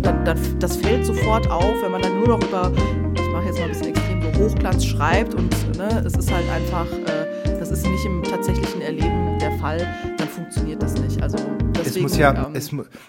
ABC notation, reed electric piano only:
X:1
M:4/4
L:1/16
Q:"Swing 16ths" 1/4=77
K:Cm
V:1 name="Reed electric piano"
[G,B,DEF]6 z4 [G,B,DEG]4 [G,A,B,DEG]2- | [G,A,B,DEG]4 z2 [A,B,EGd]3 z [A,B,DEB]4- [A,B,DEB] z | [G,B,DEF]4- [G,B,DEF] z [G,B,DEG]3 z [G,B,DEG]4 [G,A,B,DEg]2- | [G,A,B,DEg]4 z2 [A,B,DEA] [A,B,DEG]2 z [A,B,DEG]3 z [A,B,DEG]2 |]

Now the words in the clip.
Dann, dann, das fällt sofort auf, wenn man dann nur noch über, ich mache jetzt mal ein bisschen extrem, so Hochglanz schreibt und ne, es ist halt einfach, äh, das ist nicht im tatsächlichen Erleben der Fall, dann funktioniert das nicht. Also deswegen. Es muss ja, ähm, es,